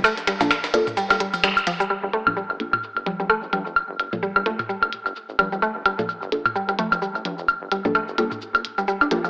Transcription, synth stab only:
X:1
M:4/4
L:1/16
Q:"Swing 16ths" 1/4=129
K:Gm
V:1 name="Synth stab"
z3 [B,DFA] z2 [B,DFA] z8 z | z3 [B,DFA] z2 [B,DFA] z8 z | z3 [B,DFA] z2 [B,DFA] z8 z | z3 [B,DFA] z2 [B,DFA] z8 z |
z3 [B,DFA] z2 [B,DFA] z6 z [B,DFA] z |]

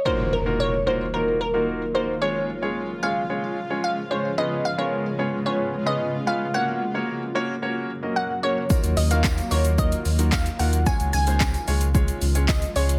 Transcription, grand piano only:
X:1
M:4/4
L:1/16
Q:1/4=111
K:Ebm
V:1 name="Grand piano"
[B,EFGB]2 z [B,EFGB]2 z [B,EFGB] z [B,EFGB]2 z [B,EFGB]2 z [B,EFGB] z | [A,DFAd]2 z [A,DFAd]2 z [A,DFAd] z [A,DFAd]2 z [A,DFAd]2 z [A,DFA=c] z | [CDFAc]2 z [CDFAB]2 z [CDFAd] z [CDFAc]2 z [CDFAc]2 z [CDFAc] z | [B,DGBd]2 z [B,DGBd]2 z [B,DGBd] z [B,DGBd]2 z [B,DGBe]2 z [B,DGBd] z |
[B,EFGB]2 z [B,EFGB]2 z [B,EFGB] z [B,EFGB]2 z [B,EFGB]2 z [B,EFGB] z | [A,DFAd]2 z [A,DFA=c]2 z [A,DFAd] z [A,DFAd]2 z [A,DFAd]2 z [A,DFAd] z |]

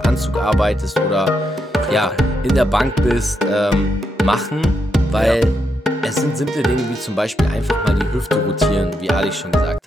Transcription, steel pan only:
X:1
M:4/4
L:1/16
Q:"Swing 16ths" 1/4=98
K:Cm
V:1 name="Steel pan"
z2 B z3 c z e z2 d c3 z | z16 | z16 | z2 B z3 c z e z2 d z2 e z |]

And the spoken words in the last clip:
Anzug arbeitest oder ja, in der Bank bist, ähm, machen, weil es sind simple Dinge wie zum Beispiel einfach mal die Hüfte rotieren, wie Alex schon gesagt